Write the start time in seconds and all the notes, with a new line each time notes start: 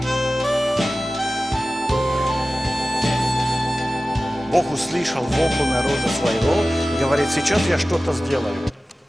Already playing: B1 G3 A3 C4 E4 C5
0.02 C5, ride
0.40 D5, ride
0.76 A1, snare, ride
0.80 E5
1.14 G5, ride
1.52 A5, kick, snare, ride
1.88 C2 F3 G3 C4 C#4 G4 A4 C5, kick, ride
1.94 C6
2.26 E3 G3 A3 C4, ride
2.32 A5
2.65 kick, ride
3.02 B1, snare, ride
3.40 ride
3.78 ride
4.15 A1, kick, ride
4.53 ride
4.91 ride
5.28 C2, snare
5.32 G5
5.50 snare
5.87 snare
6.06 E5, snare
6.24 snare
6.41 E2 B3 D4 E4 G#4 D5, kick, crash, ride
6.80 ride
7.17 G5, ride
7.53 F2, snare, ride
7.93 ride
8.30 ride
8.67 G2, kick, ride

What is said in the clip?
Бог услышал вопль народа своего и говорит, сейчас я что-то сделаю.